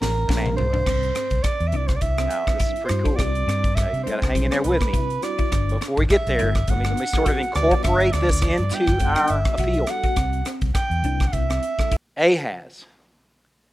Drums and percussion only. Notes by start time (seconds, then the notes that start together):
0.02 snare
0.29 kick, snare
0.46 mid tom
0.58 floor tom
0.74 floor tom
0.86 kick, cross-stick, crash
1.03 closed hi-hat
1.15 cross-stick, closed hi-hat
1.30 kick, closed hi-hat
1.44 kick, cross-stick, closed hi-hat
1.60 closed hi-hat
1.72 closed hi-hat
1.88 kick, cross-stick, closed hi-hat
2.01 kick, closed hi-hat
2.18 cross-stick, closed hi-hat
2.30 closed hi-hat
2.47 kick, cross-stick
2.60 kick, closed hi-hat
2.76 closed hi-hat
2.89 cross-stick, closed hi-hat
3.05 kick, closed hi-hat
3.19 kick, cross-stick, closed hi-hat
3.35 closed hi-hat
3.49 cross-stick, closed hi-hat
3.64 kick, closed hi-hat
3.77 kick, cross-stick, closed hi-hat
3.94 closed hi-hat
4.07 closed hi-hat
4.22 kick, cross-stick, closed hi-hat
4.35 kick, closed hi-hat
4.51 cross-stick, closed hi-hat
4.64 closed hi-hat
4.81 kick, cross-stick, closed hi-hat
4.94 kick, closed hi-hat
5.10 closed hi-hat
5.22 cross-stick, closed hi-hat
5.38 kick, closed hi-hat
5.52 kick, cross-stick, closed hi-hat
5.69 closed hi-hat
5.81 cross-stick, closed hi-hat
5.97 kick, closed hi-hat
6.10 kick, cross-stick, closed hi-hat
6.27 closed hi-hat
6.39 closed hi-hat
6.55 kick, cross-stick, closed hi-hat
6.67 kick, closed hi-hat
6.84 cross-stick, closed hi-hat
6.97 closed hi-hat
7.13 kick, cross-stick
7.26 kick, closed hi-hat
7.43 closed hi-hat
7.55 cross-stick, closed hi-hat
7.71 kick, closed hi-hat
7.84 kick, cross-stick, closed hi-hat
8.00 closed hi-hat
8.13 cross-stick, closed hi-hat
8.29 kick, closed hi-hat
8.42 kick, cross-stick, closed hi-hat
8.57 closed hi-hat
8.71 closed hi-hat
8.87 kick, cross-stick, closed hi-hat
8.99 kick, closed hi-hat
9.15 cross-stick, closed hi-hat
9.28 closed hi-hat
9.45 kick, cross-stick, closed hi-hat
9.57 kick, closed hi-hat
9.73 closed hi-hat
9.87 cross-stick, closed hi-hat
10.03 kick, closed hi-hat
10.16 kick, cross-stick, closed hi-hat
10.33 closed hi-hat
10.45 cross-stick, closed hi-hat
10.61 kick, closed hi-hat
10.75 kick, cross-stick, closed hi-hat
10.91 closed hi-hat
11.04 closed hi-hat
11.20 kick, cross-stick, closed hi-hat
11.33 kick, closed hi-hat
11.50 cross-stick, closed hi-hat
11.63 closed hi-hat
11.79 kick, cross-stick
11.91 kick, closed hi-hat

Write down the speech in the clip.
Emmanuel. Now, this is pretty cool. Okay, you got to hang in there with me. Before we get there, let me, let me sort of incorporate this into our appeal. Ahaz,